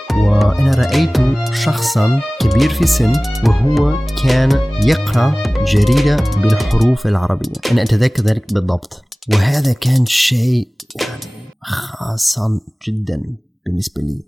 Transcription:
0.10 808-style bass A#1, violin section A#4 A#5, kick, closed hi-hat
0.31 violin section C#5 C#6
0.41 808-style bass F2, kick
0.52 violin section D#5 D#6
0.73 violin section F5 F6, closed hi-hat
0.83 closed hi-hat
0.94 snare, clap, closed hi-hat
1.15 808-style bass A#2, violin section D#5 D#6, kick, closed hi-hat
1.36 violin section F5 F6
1.46 closed hi-hat
1.56 violin section F5 F6, closed hi-hat
1.78 violin section A#4 A#5, closed hi-hat
1.99 violin section F5 F6
2.19 violin section D#5 D#6
2.40 808-style bass C#2, violin section C#5 C#6, closed hi-hat
2.51 closed hi-hat
2.61 snare, clap, closed hi-hat
2.82 808-style bass A#1, violin section D#5 D#6, kick, closed hi-hat
2.93 closed hi-hat
3.04 violin section F5 F6
3.14 closed hi-hat
3.24 808-style bass G#1, violin section F#5 F#6, closed hi-hat
3.35 closed hi-hat
3.45 808-style bass G#1, violin section G#4 G#5, kick, closed hi-hat
3.67 violin section C5 C6
3.77 808-style bass G#1, kick
3.88 violin section C#5 C#6
4.08 violin section D#5 D#6, closed hi-hat
4.19 closed hi-hat
4.29 snare, clap, closed hi-hat
4.50 808-style bass G#1, violin section C#5 C#6, kick, closed hi-hat
4.71 violin section D#5 D#6
4.82 closed hi-hat
4.92 808-style bass G#2, violin section D#5 D#6, closed hi-hat
5.13 violin section G#4 G#5, closed hi-hat
5.34 violin section D#5 D#6
5.45 808-style bass G#1, kick
5.55 violin section C#5 C#6, cross-stick
5.76 808-style bass G#1, violin section C5 C6, closed hi-hat
5.82 closed hi-hat
5.87 closed hi-hat
5.92 closed hi-hat
5.97 snare, clap, closed hi-hat
6.18 808-style bass G#2, violin section C#5 C#6, kick, closed hi-hat
6.25 closed hi-hat
6.32 closed hi-hat
6.39 violin section D#5 D#6
6.50 closed hi-hat
6.60 808-style bass G#1, kick, snare, closed hi-hat
6.71 closed hi-hat
6.81 closed hi-hat
7.44 closed hi-hat
7.55 closed hi-hat
7.65 snare, clap, closed hi-hat
7.86 closed hi-hat
8.18 closed hi-hat
8.28 closed hi-hat
8.49 closed hi-hat
9.12 closed hi-hat
9.23 closed hi-hat
9.33 snare, clap, closed hi-hat
9.54 closed hi-hat
9.65 closed hi-hat
9.86 closed hi-hat
9.96 closed hi-hat
10.07 closed hi-hat
10.17 closed hi-hat
10.80 closed hi-hat
10.90 closed hi-hat
11.01 snare, clap, closed hi-hat
11.22 closed hi-hat

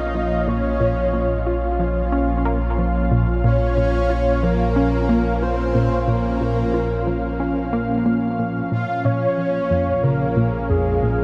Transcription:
Already playing: analog synth bass A#1, analog synth pad A#2 F3 C#4 D#4 F4 F5
0.00 soft synth lead D#5
0.15 synth arpeggio sound F3
0.48 synth arpeggio sound A#2, soft synth lead C#5
0.80 synth arpeggio sound A#2
1.14 synth arpeggio sound A#2
1.47 synth arpeggio sound F4
1.80 synth arpeggio sound F3
2.12 synth arpeggio sound C#4
2.45 synth arpeggio sound A#3
2.78 synth arpeggio sound F3
3.11 synth arpeggio sound A#2
3.44 synth arpeggio sound A#2, soft synth lead C#5
3.77 synth arpeggio sound A#2
4.10 synth arpeggio sound F4
4.43 synth arpeggio sound F3, soft synth lead A#4
4.76 synth arpeggio sound C#4
5.09 synth arpeggio sound A#3
5.42 synth arpeggio sound F3, soft synth lead C5
5.75 synth arpeggio sound A#2
6.08 synth arpeggio sound A#2, soft synth lead A#4
6.41 synth arpeggio sound A#2
6.74 synth arpeggio sound F4
7.07 synth arpeggio sound F3
7.40 synth arpeggio sound C#4
7.73 synth arpeggio sound A#3
8.06 synth arpeggio sound A#3
8.39 synth arpeggio sound A#2
8.72 analog synth bass A#1, synth arpeggio sound A#2, soft synth lead F5
9.05 synth arpeggio sound A#2, soft synth lead C#5
9.38 synth arpeggio sound F3
9.71 synth arpeggio sound F2
10.03 synth arpeggio sound C#3, soft synth lead A#4
10.10 analog synth pad G#4
10.37 synth arpeggio sound A#2
10.69 synth arpeggio sound F2, soft synth lead G#4
11.03 synth arpeggio sound A#2

